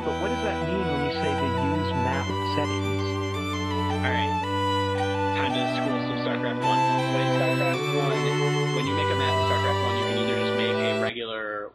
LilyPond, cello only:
\new Staff \with { instrumentName = "Cello" } { \clef bass \time 6/8 \key g \major \tempo 4. = 54 e,4. fis,4. | g,4. fis,4. | g,4. b,4. | c4. d4. |
g,4. a,4. | }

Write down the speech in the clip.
but what does that mean when you say the use map settings? All right, time to school some StarCraft 1. When StarCraft 1, when you make a map in StarCraft 1, you can either just make a regular,